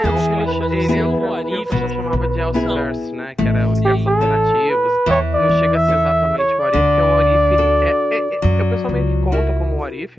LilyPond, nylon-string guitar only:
\new Staff \with { instrumentName = "Nylon-string guitar" } { \time 4/4 \key e \dorian \tempo 4 = 72 e4 <b e' gis'>4 b,4 <b e' gis'>4 | a4 <e' a' cis''>4 e4 <e' a' cis''>4 | d4 <d' fis' a'>4 fis4 <e' fis' ais'>4 | }